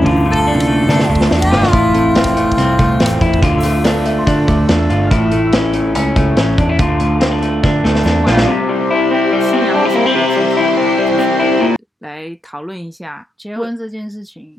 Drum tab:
HH |----------------|x-x-x-x-x-x-x-x-|x-x-x-x-x-x-x-x-|x-x-x-x-x-x-x-x-|
SD |--------oo-oo-oo|----o-------o---|--o-o-------o---|----o-------o---|
BD |----------------|o---------o---o-|o-------o-o-----|o---------o---o-|

HH |x-x-x-x---------|----------------|----------------|
SD |----o---o-ooo-oo|----------------|----------------|
BD |o-------o-------|----------------|----------------|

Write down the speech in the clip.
新娘这首歌之后呢，就是来讨论一下结婚这件事情。